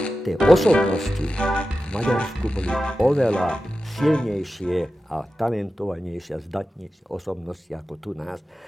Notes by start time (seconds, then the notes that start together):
0.40 G1 E4 G4 B4 D5, high conga, high timbale, long guiro
0.73 G1 E4 G4 B4 D5, high conga, high timbale, long guiro
1.06 G1, high conga, high timbale, long guiro
1.38 D4 G4 B4, high conga, high timbale, short guiro
1.55 high timbale, short guiro
1.70 D2, high conga, high timbale, long guiro
2.03 G1 D4 G4 B4, high conga, high timbale, low timbale, short guiro
2.19 high timbale, short guiro
2.35 C2, high conga, high timbale, long guiro
2.67 E4 G4 C5, high conga, high timbale, short guiro
2.84 high timbale, short guiro
3.00 G2, high conga, high timbale, long guiro
3.32 C2 E4 G4 C5, high conga, high timbale, low timbale, short guiro
3.49 high timbale, short guiro
3.65 A1, high conga, long guiro
3.97 E4 A4 C5, high conga, short guiro
4.13 short guiro
4.30 E2, high conga, long guiro
4.62 F#2 E4 A4 C5, high conga, short guiro
4.78 short guiro
4.94 B1, high conga, long guiro
5.27 D4 F#4 B4, high conga, short guiro
5.44 short guiro
5.60 F#2, low conga, long guiro
5.76 low conga
5.91 B1 D4 F#4 A4, low conga, short guiro
6.08 low conga, short guiro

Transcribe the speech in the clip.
tie osobnosti v Maďarsku boli oveľa silnejšie a talentovanejšie a zdatnejšie osobnosti ako tu nás.